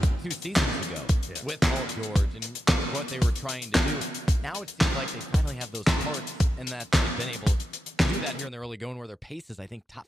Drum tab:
HH |x-xxx-xxxxxxxxxx|x-xxx-xxxxxxxxxx|x-xxx-xxxxxxxxxx|x-xxx-xxxxxxxxxx|
CP |----x-------x---|----x-------x---|----x-------x---|----x-------x---|
SD |----o-------o---|----o-------o---|----o-------o---|----o-------o---|
BD |o---o---o---o---|o---o---o---o---|o---o---o---o---|o---o---o---o---|